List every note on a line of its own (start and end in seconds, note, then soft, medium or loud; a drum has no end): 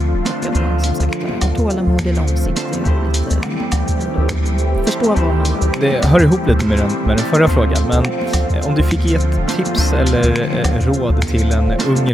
0.00 0.15 D2 medium
0.00 2.82 D3 medium
0.00 2.82 F3 medium
0.00 0.22 A3 medium
0.00 12.05 A3 medium
0.00 0.22 C4 medium
0.00 12.05 C4 medium
0.00 0.23 D4 medium
0.00 0.23 F4 medium
0.00 2.82 F4 medium
0.00 0.24 C5 medium
0.13 0.22 D1 medium
0.25 0.51 A3 medium
0.25 0.52 C4 medium
0.25 0.52 D4 medium
0.25 0.52 F4 medium
0.25 0.52 C5 medium
0.25 closed hi-hat medium
0.25 shaker medium
0.42 high conga medium
0.42 shaker soft
0.52 0.91 D2 loud
0.52 2.53 A3 medium
0.52 2.53 C4 medium
0.52 2.54 D4 medium
0.52 2.54 F4 medium
0.52 shaker soft
0.57 2.55 C5 medium
0.84 closed hi-hat medium
0.84 shaker medium
1.00 1.08 D2 medium
1.00 shaker soft
1.13 finger snap medium
1.13 shaker soft
1.29 high conga medium
1.41 1.52 D2 medium
1.41 closed hi-hat medium
1.41 low conga medium
1.41 low woodblock medium
1.41 shaker medium
1.58 kick loud
1.58 shaker soft
1.70 shaker soft
1.86 2.46 D2 medium
1.99 finger snap medium
1.99 kick loud
1.99 closed hi-hat medium
1.99 high conga medium
1.99 shaker medium
2.15 shaker soft
2.28 shaker soft
2.44 2.53 D1 medium
2.56 2.82 A3 medium
2.56 2.82 C4 medium
2.56 2.83 D4 medium
2.56 2.83 F4 medium
2.56 2.83 C5 medium
2.56 closed hi-hat medium
2.56 shaker medium
2.73 high conga medium
2.73 shaker soft
2.84 3.22 D2 medium
2.84 7.43 E3 medium
2.84 7.43 G3 medium
2.84 4.84 A3 medium
2.84 4.84 C4 medium
2.84 4.85 E4 medium
2.84 7.43 G4 medium
2.84 4.85 G4 medium
2.84 kick loud
2.84 shaker soft
2.88 4.86 C5 medium
3.14 closed hi-hat medium
3.14 shaker medium
3.30 3.39 D2 medium
3.30 shaker soft
3.43 finger snap medium
3.43 low woodblock medium
3.43 shaker soft
3.60 high conga loud
3.72 3.83 D2 medium
3.72 closed hi-hat medium
3.72 low conga medium
3.72 low woodblock medium
3.72 shaker medium
3.88 kick loud
3.88 shaker soft
4.01 shaker soft
4.17 4.76 D2 medium
4.29 finger snap medium
4.29 kick loud
4.29 closed hi-hat medium
4.29 high conga medium
4.29 low conga medium
4.29 shaker medium
4.46 shaker soft
4.58 shaker soft
4.75 4.83 D1 medium
4.86 5.13 A3 medium
4.86 5.13 C4 medium
4.86 5.13 E4 medium
4.86 5.14 G4 medium
4.86 5.14 C5 medium
4.86 closed hi-hat medium
4.86 shaker medium
5.04 high conga medium
5.04 shaker soft
5.14 5.53 D2 loud
5.14 6.57 A3 medium
5.14 6.58 C4 medium
5.14 6.58 E4 medium
5.14 6.59 G4 medium
5.14 shaker soft
5.19 6.59 C5 medium
5.45 closed hi-hat medium
5.45 shaker medium
5.61 5.70 D2 medium
5.61 shaker soft
5.74 finger snap medium
5.74 shaker soft
5.91 high conga medium
6.03 6.14 D2 medium
6.03 closed hi-hat medium
6.03 low conga medium
6.03 low woodblock medium
6.03 shaker medium
6.19 kick medium
6.19 shaker soft
6.31 shaker soft
6.48 6.83 D2 medium
6.59 7.15 A3 medium
6.59 7.15 C4 medium
6.59 7.15 E4 medium
6.59 7.15 G4 medium
6.59 7.16 C5 loud
6.59 finger snap medium
6.59 kick loud
6.59 closed hi-hat medium
6.59 high conga medium
6.59 shaker medium
6.77 shaker soft
6.89 shaker soft
7.06 7.14 C2 medium
7.17 7.44 A3 medium
7.17 7.44 C4 medium
7.17 7.44 E4 medium
7.17 7.44 G4 medium
7.17 7.45 D5 medium
7.17 closed hi-hat medium
7.17 shaker medium
7.34 high conga medium
7.34 shaker soft
7.45 7.84 D2 loud
7.45 12.05 D3 medium
7.45 12.05 F3 medium
7.45 9.45 A3 medium
7.45 9.46 C4 medium
7.45 9.46 D4 medium
7.45 12.05 F4 medium
7.45 9.47 F4 medium
7.45 kick loud
7.45 shaker soft
7.49 9.47 C5 medium
7.76 closed hi-hat medium
7.76 shaker medium
7.92 8.01 D2 medium
7.92 shaker soft
8.05 finger snap medium
8.05 low woodblock medium
8.05 shaker soft
8.21 high conga medium
8.33 8.45 D2 medium
8.33 closed hi-hat medium
8.33 low conga medium
8.33 low woodblock medium
8.33 shaker medium
8.50 kick medium
8.50 shaker soft
8.62 shaker soft
8.79 9.38 D2 medium
8.91 finger snap medium
8.91 kick loud
8.91 closed hi-hat medium
8.91 high conga medium
8.91 low conga medium
8.91 shaker medium
9.07 shaker soft
9.20 shaker soft
9.37 9.45 D1 loud
9.48 9.74 A3 medium
9.48 9.75 C4 medium
9.48 9.75 D4 medium
9.48 9.75 F4 medium
9.48 9.75 C5 medium
9.48 closed hi-hat medium
9.48 shaker medium
9.65 high conga medium
9.65 shaker soft
9.76 10.14 D2 loud
9.76 11.76 A3 medium
9.76 11.76 C4 medium
9.76 11.77 D4 medium
9.76 11.77 F4 medium
9.76 shaker soft
9.80 11.78 C5 medium
10.07 closed hi-hat medium
10.07 shaker medium
10.23 10.31 D2 medium
10.23 shaker soft
10.36 finger snap medium
10.36 shaker soft
10.53 high conga medium
10.64 10.75 D2 medium
10.64 closed hi-hat medium
10.64 low conga medium
10.64 low woodblock medium
10.64 shaker medium
10.81 kick medium
10.81 shaker soft
10.93 shaker soft
11.09 11.68 D2 medium
11.22 finger snap medium
11.22 kick loud
11.22 closed hi-hat medium
11.22 high conga medium
11.22 shaker medium
11.38 shaker soft
11.51 shaker soft
11.67 11.76 D1 medium
11.79 12.05 A3 medium
11.79 12.05 C4 medium
11.79 12.06 D4 medium
11.79 12.06 F4 medium
11.79 12.06 C5 medium
11.79 closed hi-hat medium
11.79 shaker medium
11.95 high conga medium
11.95 shaker soft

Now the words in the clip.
Och att man som sagt har tålamod, är långsiktig och lite ändå förstår vad man gör. Det hör ihop lite med den, med den förra frågan, men eh, om du fick ge ett tips eller eh, råd till en ung